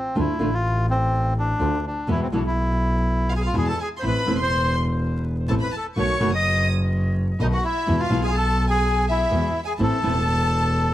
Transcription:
Already playing: C4
0.15 D2 D3 A3 D4 F4
0.19 E4
0.39 A1 D3 A3 D4 F4
0.54 F4
0.90 C4
1.39 D4
1.59 D2 D3 A3 D4 F4
1.87 D4
2.08 E2 B2 E3 G#3 B3 E4
2.23 C4
2.32 B1 B2 E3 G#3 B3 D4 E4
2.47 E4
3.31 F4 F5
3.36 G#4 G#5
3.44 F4 F5
3.53 E2 B2 E3 G#3 B3 E4
3.57 G#4 G#5
3.68 A4 A5
3.81 G#4 G#5
3.97 C5 C6
4.02 A1 E3 A3 C4 E4 B5
4.07 B4
4.26 E1 E3 A3 C4 E4
4.40 C5 C6
5.48 A1 E3 A3 C4 E4 A4 A5
5.60 B4 B5
5.72 A5
5.77 A4
5.96 B1 B2 D#3 A3 B3 F#4 C#5 C#6
6.20 F#1 B2 D#3 A3 B3 F#4
6.34 D#5 D#6
7.39 B1 B2 D#3 A3 B3 D#4 F#4 D#5
7.53 F#4 F#5
7.65 E4 E5
7.87 E2 B2 E3 G#3 B3 E4
7.99 F4 F5
8.10 B1 B2 E3 G#3 B3 E4
8.23 G#4 F5 G#5
8.27 F4 G#4 G#5
8.35 A4 A5
8.68 G#4 G#5
9.08 E4 E5
9.30 E2 B2 E3 G#3 B3 E4
9.64 G#4 G#5
9.79 A1 E3 A3 C4 E4 A5
9.83 A4
10.03 E1 E3 A3 C4 E4

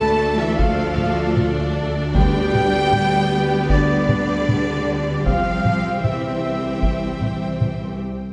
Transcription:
Already playing: D2 A3 D4 A4 D5 A5
0.38 E3 E4 E5
0.57 F3 F4 F5, taiko
0.97 taiko mid
1.37 taiko mid
2.12 D3 G3 B3 G4 B4 G5, taiko
2.54 taiko mid
2.93 taiko mid
3.69 D3 D4 D5, taiko
4.09 taiko mid
4.48 taiko mid
5.25 C2 F3 C4 F4 C5 F5 G5, taiko
5.65 taiko mid
6.03 E3 E4 E5, taiko mid
6.83 taiko
7.21 taiko mid
7.61 taiko mid

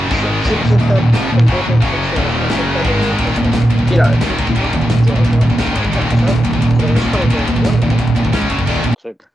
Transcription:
Already playing: F#2 C#3 F#3
0.10 G#1 G#2 D#3 G#3, kick, china
0.44 D#1 D#2 A#2 D#3, kick, china
0.62 D#1 D#2 A#2
0.79 D#1 D#2 A#2, china
0.97 D#1 D#2 A#2
1.13 F1 F2 C3 F3, snare, china
1.30 D#1 D#2 A#2
1.48 F#1 F#2 C#3 F#3, kick, china
1.64 D#1 D#2 A#2
1.81 F#1 F#2 C#3 F#3, kick, china
2.16 D#1 D#2 A#2 D#3, kick, china
2.50 F#1 F#2 C#3 F#3, snare, china
2.84 G#1 G#2 D#3 G#3, kick, china
3.01 snare
3.18 D#1 D#2 A#2 D#3, kick, ride
3.27 kick
3.35 D#1 D#2 A#2, kick, ride
3.43 D#2 A#2, kick
3.52 D#1 D#2 A#2, kick, snare, ride
3.62 kick
3.70 D#2 A#2, kick, ride
3.78 D#2 A#2, kick
3.87 D#1 D#2 A#2, kick, ride
3.96 kick
4.04 A#1 D#2 A#2, kick, ride
4.13 D#2 A#2, kick
4.21 D#1 D#2 A#2 D#3, kick, snare, ride
4.30 kick
4.38 C#2 D#2 A#2 D#3, kick, ride
4.47 D#2 A#2, kick
4.55 D#1 D#2 A#2 D#3, kick, ride
4.64 kick
4.72 D#1 D#2 A#2, kick, ride
4.82 D#2 A#2, kick
4.90 F#1 D#2 A#2, kick, snare, ride
4.99 kick
5.07 D#1 D#2 A#2, kick, ride
5.15 D#2 A#2, kick
5.24 D#1 D#2 A#2, kick, ride
5.33 kick
5.41 D#1 D#2 A#2, kick, ride
5.49 D#2 A#2, kick
5.58 D#1 D#2 A#2 D#3, kick, snare, ride
5.67 kick
5.74 G#1 G#2 D#3 G#3, kick, ride
5.83 G#2 D#3, kick
5.91 D#1 D#2 A#2 D#3, kick, ride
6.02 kick
6.08 D#1 D#2 A#2, kick, ride
6.19 D#2 A#2, kick
6.26 D#1 D#2 A#2, kick, snare, ride
6.36 kick
6.44 D#2 A#2, kick, ride
6.53 D#2 A#2, kick
6.61 D#1 D#2 A#2, kick, ride
6.71 kick
6.79 A#1 D#2 A#2, kick, ride
6.87 D#2 A#2, kick
6.95 D#1 D#2 A#2 D#3, kick, snare, ride
7.05 kick
7.13 C#2 D#2 A#2 D#3, kick, ride
7.22 D#2 A#2, kick
7.30 D#1 D#2 A#2 D#3, kick, ride
7.39 kick
7.48 D#1 D#2 A#2, kick, ride
7.56 D#2 A#2, kick
7.64 F#1 D#2 A#2, kick, snare, ride
7.73 kick
7.81 D#1 D#2 A#2, kick, ride
7.90 D#2 A#2, kick
7.98 D#1 D#2 A#2, kick, ride
8.08 kick
8.15 D#1 D#2 A#2, kick, ride
8.23 D#2 A#2, kick
8.32 C#2 C#3 G#3 C#4, kick, snare, ride
8.42 kick
8.49 F#1 F#2 C#3 F#3, kick, ride
8.58 F#2 C#3, kick
8.66 D#1 D#2 A#2 D#3, kick, crash
8.76 kick
8.83 D#1 D#2 A#2, kick, ride
8.92 A#2

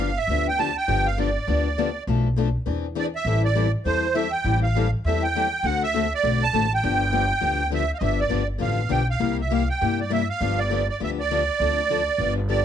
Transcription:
Already playing: G1 F5
0.00 G4
0.17 E5
0.27 D2 D3 F3 B3 D4 G4
0.48 G5
0.59 D3 F3 B3 D4 G4 A5
0.77 G5
0.88 G1 D3 F3 B3 D4 G4
1.07 F5
1.18 D3 F3 B3 D4 G4 D5
1.47 D2 D3 F3 B3 D4 G4
1.78 D3 F3 B3 D4 G4
2.07 B1 B2 F3 A3 D4 A4
2.36 B2 F3 A3 D4 A4
2.66 E2 E3 C4 D4 G#4
2.95 E3 C4 D4 G#4 D5
3.15 E5
3.25 A1 E3 G3 C4 E4 A4
3.45 D5
3.55 E3 G3 C4 E4 A4
3.85 E2 E3 G3 C4 E4 A4 C5
4.14 E3 G3 C4 E4 A4 E5
4.31 G5
4.44 A1 E3 G3 C4 E4 A4
4.63 F5
4.75 E3 G3 C4 E4 A4
5.05 E2 E3 G3 C4 E4 A4 E5
5.23 G5
5.35 E3 G3 C4 E4 A4
5.63 D2 D3 A3 C4 F#4 A4 F#5
5.83 E5
5.94 D3 A3 C4 F#4 A4
6.15 D5
6.23 B1 D3 A3 C4 F#4 A4
6.43 A5
6.53 A1 D3 A3 C4 F#4 A4
6.74 G5
6.83 G1 D3 F3 B3 D4 G4
7.12 D3 F3 B3 D4 G4
7.41 D2 D3 F3 B3 D4 G4
7.70 D3 F3 B3 D4 G4 E5
7.94 F5
7.99 G1 D3 F3 B3 D4 G4 D#5 E5
8.20 D5
8.29 G1 D3 F3 B3 D4 G4
8.58 A1 D3 F3 B3 D4 G4 F5
8.89 B1 D3 F3 B3 D4 G4 G5
9.10 F5
9.19 C2 C3 G3 A#3 E4 G4
9.41 E5
9.51 C3 G3 A#3 E4 G4 F5
9.69 G5
9.81 G2 C3 G3 A#3 E4 G4
10.01 D5
10.10 C3 G3 A#3 E4 G4 E5
10.29 F5
10.40 G1 D3 F3 B3 D4 G4
10.59 D5
10.70 D3 F3 B3 D4 G4
10.89 D5
11.00 D2 D3 F3 B3 D4 G4 E5
11.20 D5
11.31 D3 F3 B3 D4 G4
11.60 D2 D3 F3 C4 D4 A4
11.90 D3 F3 C4 D4 A4
12.18 G1 D3 F3 B3 D4 G4
12.49 D3 F3 B3 D4 G4 D5

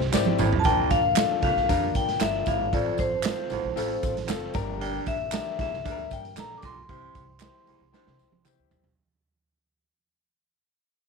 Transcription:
Already playing: E3 C4 G4
0.01 snare
0.12 G#1 C4 E4 G4 D5, snare, clap, tambourine
0.26 high tom
0.38 A1 A2, mid tom, tambourine
0.53 floor tom
0.59 A5
0.64 A#1 A#2 D3 A#3 C4 F4 A#4 G5, kick, closed hi-hat, tambourine
0.71 D4
0.90 A#1 F5, kick, closed hi-hat, tambourine
1.16 D4 F4 A4, snare, clap, closed hi-hat, tambourine
1.42 C2 F2 F5, kick, snare, closed hi-hat
1.56 A#1, snare
1.68 F2 G2 D4 F4 A#4, kick, closed hi-hat, tambourine
1.95 A#2 G5, kick, closed hi-hat, tambourine
2.09 snare, closed hi-hat
2.20 G1 D4 F4 A#4 E5, snare, clap, closed hi-hat, tambourine
2.46 G#1 A2 F5, kick, closed hi-hat, tambourine
2.72 A1 F2 F3 C4 F4 A4 D5, kick, closed hi-hat
2.98 A1 C5, kick, closed hi-hat, tambourine
3.23 C4 F4 B4, snare, clap, closed hi-hat, tambourine
3.31 C5
3.50 A1 E2, closed hi-hat, tambourine
3.64 A#1
3.76 A1 F2 C4 F4 A4, closed hi-hat, tambourine
3.90 closed hi-hat
4.03 A1, kick, closed hi-hat, tambourine
4.17 snare, closed hi-hat
4.27 F#1 C4 F4 A4, snare, clap, closed hi-hat, tambourine
4.54 G1 D3 A#3 D4 G4 A#4, kick, closed hi-hat, tambourine
4.80 G2 G5, closed hi-hat
5.06 A#1 E5, kick, closed hi-hat, tambourine
5.32 D4 G4 A#4, snare, clap, closed hi-hat, tambourine
5.59 A#1 E2 E5, kick, snare, closed hi-hat
5.72 C2, snare
5.84 D2 G2 D4 G4 A4, kick, closed hi-hat, tambourine
5.91 A#4
5.98 closed hi-hat
6.11 G2 G5, kick, closed hi-hat, tambourine
6.25 closed hi-hat
6.36 A#1 D4 G4 A4 A#5, snare, clap, closed hi-hat, tambourine
6.58 D6
6.62 B1 A#2 C6, kick, closed hi-hat, tambourine
6.89 C2 C3 E3 C4 E4 G4 C5, kick, closed hi-hat
7.15 C2, kick, closed hi-hat, tambourine
7.40 E4 G4 C5, snare, clap, closed hi-hat, tambourine
7.67 C2 E2, closed hi-hat
7.81 C2
7.92 G2 E4 G4 C5, snare, tambourine
8.07 C3, snare
8.19 C2, tambourine
8.32 C2, high tom
8.44 E4 G4 C5, clap, mid tom, tambourine
8.59 D2
8.71 A#1, floor tom, tambourine
8.84 B1, floor tom

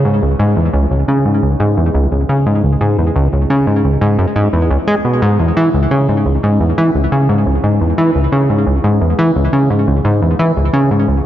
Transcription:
0.05 G#2
0.22 C#2
0.39 G#2
0.57 E2
0.74 C#2
0.91 C#2
1.08 C#3
1.25 G#2
1.43 C#2
1.60 G#2
1.77 E2
1.94 C#2
2.12 C#2
2.29 C#3
2.46 G#2
2.64 C#2
2.81 G#2
2.98 E2
3.16 C#2
3.33 C#2
3.50 C#3
3.67 G#2
3.85 C#2
4.01 G#2
4.19 F#2
4.36 G#2
4.53 E2
4.71 C#2
4.88 G#3
5.05 B2
5.22 G#2
5.40 E2
5.57 E3
5.74 C#2
5.91 C#3
6.09 G#2
6.26 C#2
6.43 G#2
6.60 E2
6.78 E3
6.95 C#2
7.12 C#3
7.29 G#2
7.46 C#2
7.64 G#2
7.81 E2
7.98 E3
8.15 C#2
8.32 C#3
8.50 G#2
8.67 C#2
8.84 G#2
9.01 E2
9.19 E3
9.36 C#2
9.53 C#3
9.70 G#2
9.87 C#2
10.05 G#2
10.22 E2
10.39 E3
10.57 C#2
10.73 C#3
10.91 G#2
11.08 C#2

